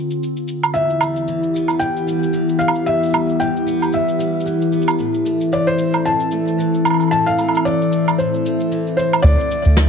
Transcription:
Already playing: ambient pad D3 C4 F4
0.11 cabasa
0.23 cabasa
0.37 cabasa
0.48 cabasa
0.63 cabasa, low woodblock
0.74 steel-string acoustic guitar E2, ambient pad E3 B3 G4, felt piano E5, cabasa
0.90 cabasa
1.01 steel-string acoustic guitar G3, cabasa, low woodblock
1.16 cabasa
1.28 steel-string acoustic guitar E3, cabasa
1.43 cabasa
1.54 steel-string acoustic guitar B3, cabasa
1.68 cabasa, low woodblock
1.79 steel-string acoustic guitar E2, felt piano G5, cabasa
1.97 cabasa
2.07 steel-string acoustic guitar G3, cabasa
2.23 cabasa
2.33 steel-string acoustic guitar E3, cabasa
2.49 cabasa
2.59 steel-string acoustic guitar B3, felt piano F5, cabasa
2.68 low woodblock
2.75 cabasa
2.86 steel-string acoustic guitar E2, felt piano E5, cabasa
3.03 cabasa
3.05 cabasa
3.08 cabasa
3.10 cabasa
3.12 steel-string acoustic guitar G3, cabasa
3.14 cabasa, low woodblock
3.29 cabasa
3.40 steel-string acoustic guitar E3, felt piano G5, cabasa
3.57 cabasa
3.67 steel-string acoustic guitar B3, cabasa
3.82 cabasa, low woodblock
3.93 steel-string acoustic guitar E2, felt piano E5, cabasa
4.08 cabasa
4.19 steel-string acoustic guitar G3, cabasa
4.40 cabasa
4.45 steel-string acoustic guitar E3, cabasa
4.61 cabasa
4.72 steel-string acoustic guitar B3, cabasa
4.82 cabasa
4.88 cabasa, low woodblock
4.90 cabasa
4.98 steel-string acoustic guitar A2, ambient pad C4 A4, cabasa
5.14 cabasa
5.25 steel-string acoustic guitar A3, cabasa
5.41 cabasa
5.52 steel-string acoustic guitar E3, felt piano D5, cabasa
5.67 felt piano C5, cabasa
5.78 steel-string acoustic guitar C4, cabasa
5.93 cabasa, low woodblock
6.05 steel-string acoustic guitar A2, felt piano A5, cabasa
6.20 cabasa
6.31 steel-string acoustic guitar A3, cabasa
6.48 cabasa
6.58 steel-string acoustic guitar E3, cabasa
6.74 cabasa
6.85 steel-string acoustic guitar C4, cabasa, low woodblock
6.90 low woodblock
6.94 low woodblock
7.00 cabasa, low woodblock
7.03 low woodblock
7.08 felt piano A5, low woodblock
7.12 steel-string acoustic guitar A2, cabasa
7.26 felt piano F5, cabasa
7.38 steel-string acoustic guitar A3, cabasa, low woodblock
7.49 low woodblock
7.55 cabasa, low woodblock
7.65 steel-string acoustic guitar E3, felt piano D5, cabasa
7.82 cabasa
7.92 steel-string acoustic guitar C4, cabasa
8.08 cabasa, low woodblock
8.18 steel-string acoustic guitar A2, felt piano C5, cabasa
8.34 cabasa
8.45 steel-string acoustic guitar A3, cabasa
8.60 cabasa
8.71 steel-string acoustic guitar E3, cabasa
8.87 cabasa
8.97 steel-string acoustic guitar C4, felt piano C5, cabasa
9.13 cabasa, low woodblock
9.20 ambient pad F3 D4 C5, felt piano D5, cabasa
9.24 sub bass D2, steel-string acoustic guitar D3, kick, cabasa
9.32 cabasa
9.40 cabasa
9.51 steel-string acoustic guitar A3, cabasa
9.65 sub bass D2, cabasa
9.77 steel-string acoustic guitar A3, snare, cabasa

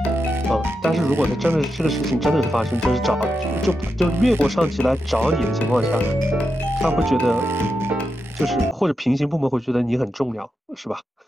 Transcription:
Already playing: upright bass C#2
0.04 grand piano G3 B3 E4 E5, high bongo, high conga, long guiro
0.24 grand piano F#5, high bongo, high conga, claves
0.44 grand piano G5, high bongo, high conga, short guiro
0.64 upright bass F#2, grand piano A#5, high bongo, high conga, short guiro
0.83 grand piano G#3 A#3 E4, high bongo, high conga, long guiro, claves
1.05 high conga
1.24 upright bass B1, high bongo, low bongo, high conga, short guiro
1.44 high bongo, high conga, short guiro
1.64 high bongo, high conga, long guiro, claves
1.84 grand piano F#3 A3 D4, high bongo, high conga
2.04 high bongo, high conga, short guiro
2.23 upright bass F#2, grand piano A4 D5 F#5 A5, high bongo, high conga, short guiro
2.43 high bongo, high conga, low conga, long guiro, claves
2.64 high conga, low conga
2.83 upright bass D2, grand piano B4 D5 F#5 B5, high bongo, low bongo, high conga, short guiro, claves
3.02 grand piano A4 D5 F#5 A5, high bongo, high conga, short guiro
3.23 grand piano F#4 C5 D5 F#5, high bongo, high conga, long guiro
3.42 grand piano F#3 C4 E4, high bongo, high conga, claves
3.63 high bongo, high conga, short guiro
3.82 upright bass A1, high bongo, high conga, short guiro
4.02 grand piano F#3 C4 E4, high bongo, high conga, long guiro, claves
4.23 high conga
4.41 upright bass D2, high bongo, low bongo, high conga, short guiro
4.61 high bongo, high conga, short guiro
4.80 high bongo, high conga, long guiro, claves
5.01 high bongo, high conga
5.21 high bongo, high conga, short guiro
5.31 grand piano C#4 E4 F#4 A4
5.41 upright bass A1, high bongo, high conga, short guiro
5.61 high bongo, high conga, low conga, long guiro, claves
5.82 grand piano C#4 E4 F#4 A4, vibraphone B4, high conga, low conga
6.01 upright bass F1, vibraphone C#5, high bongo, low bongo, high conga, short guiro, claves
6.21 vibraphone D5, high bongo, high conga, short guiro
6.31 grand piano C#4 E4 F#4 A4
6.40 vibraphone D#5, high bongo, high conga, long guiro
6.60 vibraphone G5, high bongo, high conga, claves
6.81 vibraphone F5, high bongo, high conga, short guiro
6.91 grand piano C4 D#4 G4 A4
7.00 upright bass F2, vibraphone A5, high bongo, high conga, short guiro
7.20 high bongo, high conga, long guiro, claves
7.40 grand piano C4 D#4 G4 A4, high conga
7.60 upright bass A#1, high bongo, low bongo, high conga, short guiro
7.80 high bongo, high conga, short guiro
7.90 grand piano C4 D#4 G4 A4
8.00 high bongo, high conga, long guiro, claves
8.20 high bongo, high conga
8.39 vibraphone F5, high bongo, high conga, short guiro
8.49 grand piano C4 D4 F4 G4
8.59 upright bass F2, vibraphone E5, high bongo, high conga, short guiro

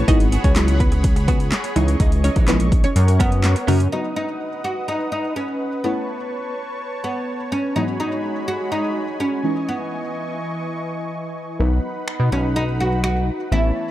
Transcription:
Already playing: supersaw synth C#5
0.08 analog synth bass G#1, synth stab F#3 G#3 B3 E4 F#4, clean electric guitar B3 F#4 G#4, synth pluck D#4 D#5, supersaw synth G#4, kick, closed hi-hat
0.19 muted clean electric guitar stroke, closed hi-hat
0.32 clean electric guitar B3 F#4 G#4, closed hi-hat
0.44 analog synth bass C#2, clean electric guitar B3 F#4 G#4, synth pluck C#4 C#5, kick, closed hi-hat
0.56 synth stab F#3 G#3 B3 E4 F#4, muted clean electric guitar stroke, snare, clap, closed hi-hat
0.68 muted clean electric guitar stroke, closed hi-hat
0.80 synth pluck B3 B4, kick, closed hi-hat
0.92 muted clean electric guitar stroke, closed hi-hat
1.04 kick, closed hi-hat
1.16 muted clean electric guitar stroke, closed hi-hat
1.28 clean electric guitar B3 F#4 G#4, synth pluck B3 B4, kick, closed hi-hat
1.40 muted clean electric guitar stroke, closed hi-hat
1.52 snare, clap, closed hi-hat
1.64 muted clean electric guitar stroke, closed hi-hat
1.76 analog synth bass C#2, synth stab E3 G#3 C#4 D#4 E4, clean electric guitar E3 G#3 D#4, supersaw synth D#5 C#6, closed hi-hat
1.88 muted clean electric guitar stroke, closed hi-hat
2.00 analog synth bass C#2, clean electric guitar E3 G#3 D#4, kick, closed hi-hat
2.12 muted clean electric guitar stroke, closed hi-hat
2.24 clean electric guitar E3 G#3 D#4, synth pluck C#4 C#5, closed hi-hat
2.36 analog synth bass A#1, clean electric guitar E3 G#3 D#4, kick, closed hi-hat
2.48 synth stab E3 G#3 C#4 D#4 E4, synth pluck B3 B4, muted clean electric guitar stroke, snare, clap, closed hi-hat
2.60 muted clean electric guitar stroke, closed hi-hat
2.72 kick, closed hi-hat
2.84 synth pluck C#4 C#5, muted clean electric guitar stroke, closed hi-hat
2.96 analog synth bass F#2, supersaw synth A#4 C#5 F#5, closed hi-hat
3.08 muted clean electric guitar stroke, closed hi-hat
3.19 oud B3, clean electric guitar C#4 F#4 A#4, kick, closed hi-hat
3.32 muted clean electric guitar stroke, closed hi-hat
3.43 muted clean electric guitar stroke, snare, clap, closed hi-hat
3.56 muted clean electric guitar stroke, closed hi-hat
3.67 analog synth bass F#2, synth stab C#3 F#3 A#3 C#4 F#4, clean electric guitar C#4 F#4 A#4, oud C#4, open hi-hat
3.80 muted clean electric guitar stroke, closed hi-hat
3.91 synth stab F#3 B3 D#4 F#4, oud D#4, supersaw synth B4 D#5 F#5 D#6
4.16 oud D#4
4.64 oud F#4
4.88 oud D#4
5.12 oud D#4
5.36 oud C#4
5.83 synth stab A3 B3 C#4 E4, oud B3, supersaw synth C#5 A5 C#6
7.04 oud B3
7.52 oud C#4
7.75 synth stab G#2 E3 F#3 G#3 B3, supersaw synth G#3 F#4 G#5 B5, oud D#4
8.00 oud D#4
8.48 oud F#4
8.72 oud D#4
9.20 oud C#4
9.43 synth stab E3 G#3 C#4 D#4, supersaw synth E3 D#5 C#6
9.69 oud B3
11.59 analog synth bass B1, synth stab D#3 F#3 B3 D#4, supersaw synth D#4 B4 F#5 B5
12.08 finger snap
12.20 analog synth bass B2
12.32 analog synth bass B1, oud C#4
12.56 oud D#4
12.80 oud F#4
13.04 oud F#4, finger snap
13.52 analog synth bass A1, synth stab E3 A3 B3 C#4, supersaw synth E3 C#5 A5 B5, oud E4

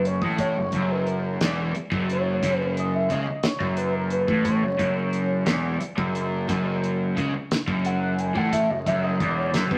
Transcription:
Already playing: picked electric bass F#1, overdriven electric guitar F#2
0.05 analog synth lead C#5, closed hi-hat
0.22 picked electric bass A1, overdriven electric guitar A2, analog synth lead D#5, kick
0.38 analog synth lead C#5, kick, closed hi-hat
0.57 picked electric bass F#1, overdriven electric guitar F#2
0.72 picked electric bass F#1, overdriven electric guitar F#2, kick, closed hi-hat
0.91 analog synth lead B4
1.07 analog synth lead A#4, closed hi-hat
1.41 picked electric bass E1, overdriven electric guitar E2, snare, closed hi-hat
1.75 muted overdriven electric guitar stroke, muted picked electric bass stroke, closed hi-hat
1.91 picked electric bass F#1, overdriven electric guitar F#2, kick
2.10 analog synth lead C#5, closed hi-hat
2.43 picked electric bass F#1, overdriven electric guitar F#2, kick, closed hi-hat
2.59 analog synth lead B4
2.77 analog synth lead D#5, closed hi-hat
2.95 analog synth lead E5
3.10 picked electric bass C#2, overdriven electric guitar C#3, analog synth lead D#5, kick, closed hi-hat
3.26 muted overdriven electric guitar stroke, muted picked electric bass stroke
3.43 analog synth lead C#5, snare, closed hi-hat
3.60 picked electric bass F#1, overdriven electric guitar F#2, kick
3.77 analog synth lead B4, closed hi-hat
3.95 analog synth lead A#4
4.10 analog synth lead B4, closed hi-hat
4.28 picked electric bass A1, overdriven electric guitar A2, kick
4.44 analog synth lead C#5, kick, closed hi-hat
4.62 picked electric bass F#1, overdriven electric guitar F#2
4.78 picked electric bass F#1, overdriven electric guitar F#2, kick, closed hi-hat
5.13 closed hi-hat
5.46 picked electric bass E1, overdriven electric guitar E2, snare, closed hi-hat
5.80 muted picked electric bass stroke, muted overdriven electric guitar stroke, closed hi-hat
5.97 picked electric bass F#1, overdriven electric guitar F#2, kick
6.15 closed hi-hat
6.48 picked electric bass F#1, overdriven electric guitar F#2, kick, closed hi-hat
6.84 closed hi-hat
7.16 picked electric bass C#2, overdriven electric guitar C#3, kick, closed hi-hat
7.32 muted picked electric bass stroke, muted overdriven electric guitar stroke
7.51 snare, closed hi-hat
7.67 picked electric bass F#1, overdriven electric guitar F#2, kick
7.85 analog synth lead F#5, closed hi-hat
8.03 analog synth lead F#5
8.19 analog synth lead G#5, closed hi-hat
8.34 picked electric bass A1, overdriven electric guitar A2, analog synth lead F#5, kick
8.53 analog synth lead E5, kick, closed hi-hat
8.69 picked electric bass F#1, overdriven electric guitar F#2, analog synth lead D#5
8.86 picked electric bass F#1, overdriven electric guitar F#2, analog synth lead E5, kick, closed hi-hat
9.03 analog synth lead D#5
9.20 picked electric bass E1, overdriven electric guitar E2, analog synth lead D#5, kick, closed hi-hat
9.37 analog synth lead C#5
9.53 picked electric bass F#1, overdriven electric guitar F#2, analog synth lead A#4, snare, closed hi-hat
9.71 picked electric bass B1, overdriven electric guitar B2, analog synth lead B4, kick

